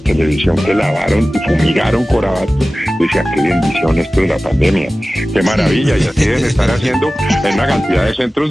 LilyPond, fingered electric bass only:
\new Staff \with { instrumentName = "Fingered electric bass" } { \clef bass \time 4/4 \key a \dorian \tempo 4 = 118 d,8. fis,8 r16 d16 r16 d,8 r16 d,8 r16 b,,16 r16 | a,,8. cis,8 r16 a,16 r16 a,,8 r16 a,,8 r16 a,,16 r16 | a,,8. cis,8 r16 a,16 r16 a,,8 r16 a,,8 r16 a,,16 r16 | g,,8. b,,8 r16 g,16 r16 g,,8 r16 g,,8 r16 c,16 r16 | }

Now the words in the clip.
televisión que lavaron y fumigaron Corabatos, decía, qué bendición esto de la pandemia, qué maravilla, y así deben estar haciendo en una cantidad de centros